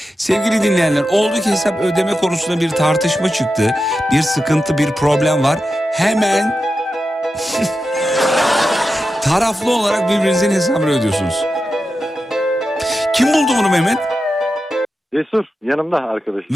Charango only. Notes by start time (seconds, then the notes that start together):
0.30 E4 A4 C5 E5 A5
0.60 E4 C5 E5 A5
0.76 E4 C5 A5
0.91 E4 C5 E5 A5
1.21 E4 C5 E5 A5
1.36 E4 C5 A5
1.52 E4 G#4 B4 E5 G#5
1.81 E4 B4 E5 G#5
1.95 E4 B4 G#5
2.11 E4 B4 E5 G#5
2.42 E4 B4 E5 G#5
2.56 E4 B4 G#5
2.71 E4 A4 C5 E5 A5
3.01 E4 A4 E5 A5
3.16 E4 A4 A5
3.30 E4 A4 E5 A5
3.61 E4 A4 E5 A5
3.75 E4 A4 A5
3.90 G4 B4 D5 G5 B5
4.21 B4 D5 G5 B5
4.36 B4 D5 B5
4.51 B4 D5 G5 B5
4.81 B4 D5 G5 B5
4.96 B4 D5 B5
5.12 E4 A4 C5 E5 A5
5.42 E4 A4 E5 A5
5.56 E4 A4 A5
5.71 E4 A4 E5 A5
6.01 E4 A4 E5 A5
6.17 E4 A4 A5
6.32 E4 G#4 B4 E5
6.62 E4 B4 E5 G#5
6.77 E4 B4 G#5
6.93 E4 B4 E5 G#5
7.23 E4 B4 E5 G#5
7.38 E4 B4 G#5
7.53 E4 A4 C5 E5 A5
7.83 E4 A4 E5 A5
7.97 E4 A4 A5
8.11 E4 A4 E5 A5
8.41 E4 A4 E5 A5
8.56 E4 A4 A5
8.71 E4 A4 C5 E5 A5
9.01 E4 A4 E5 A5
9.16 E4 A4 A5
9.31 E4 A4 E5 A5
9.60 E4 A4 E5 A5
9.75 E4 A4 A5
9.90 E4 A4 C5 E5 A5
10.20 E4 A4 E5 A5
10.35 E4 A4 A5
10.50 E4 A4 E5 A5
10.80 E4 A4 E5 A5
10.96 E4 A4 A5
11.11 E4 G#4 B4 E5 G#5
11.41 E4 B4 E5 G#5
11.55 E4 B4 G#5
11.71 E4 B4 E5 G#5
12.01 E4 B4 E5 G#5
12.16 E4 B4 G#5
12.31 E4 A4 C5 E5 A5
12.61 E4 A4 E5 A5
12.76 E4 A4 A5
12.91 E4 A4 E5 A5
13.20 E4 A4 E5 A5
13.35 E4 A4 A5
13.50 G4 B4 D5 G5 B5
13.80 B4 D5 G5 B5
13.94 B4 D5 B5
14.09 B4 D5 G5 B5
14.40 B4 D5 G5 B5
14.56 B4 D5 B5
14.71 E4 A4 C5 E5 A5